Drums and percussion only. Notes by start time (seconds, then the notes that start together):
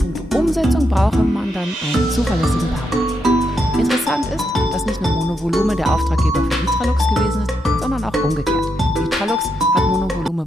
0.15 high bongo, shaker
0.31 closed hi-hat, high bongo, low bongo, shaker
0.48 high bongo, shaker
0.64 kick, high bongo, shaker
0.80 shaker
0.97 kick, closed hi-hat, shaker
1.13 kick, shaker
1.94 kick, crash, high bongo, shaker
2.11 shaker
2.27 cross-stick, closed hi-hat, shaker
2.43 kick, shaker
2.60 shaker
2.76 shaker
2.92 cross-stick, closed hi-hat, high bongo, shaker
3.08 shaker
3.25 high bongo, shaker
3.41 shaker
3.58 kick, closed hi-hat, shaker
3.74 shaker
3.90 cross-stick, clap, shaker
4.06 high bongo, shaker
4.23 closed hi-hat, low bongo, shaker
4.39 high bongo, shaker
4.56 kick, high bongo, shaker
4.72 shaker
4.88 cross-stick, closed hi-hat, shaker
5.04 kick, shaker
5.21 shaker
5.37 shaker
5.53 closed hi-hat, high bongo, shaker
5.70 shaker
5.86 kick, high bongo, shaker
6.02 shaker
6.19 kick, closed hi-hat, shaker
6.35 shaker
6.51 cross-stick, clap, shaker
6.67 high bongo, shaker
6.84 cross-stick, closed hi-hat, low bongo, shaker
7.00 high bongo, shaker
7.16 kick, high bongo, shaker
7.33 shaker
7.49 cross-stick, closed hi-hat, shaker
7.65 kick, shaker
7.82 shaker
7.98 shaker
8.14 cross-stick, closed hi-hat, high bongo, shaker
8.30 shaker
8.47 high bongo, shaker
8.63 shaker
8.79 kick, closed hi-hat, shaker
8.96 shaker
9.12 cross-stick, clap, shaker
9.28 high bongo, shaker
9.45 closed hi-hat, low bongo, shaker
9.61 high bongo, shaker
9.77 kick, high bongo, shaker
9.94 shaker
10.10 cross-stick, closed hi-hat, shaker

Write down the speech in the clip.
puncto Umsetzung brauche man dann einen zuverlässigen Partner. Interessant ist, dass nicht nur Monovolume der Auftraggeber für Vitralux gewesen ist, sondern auch umgekehrt. Vitralux hat Monovolume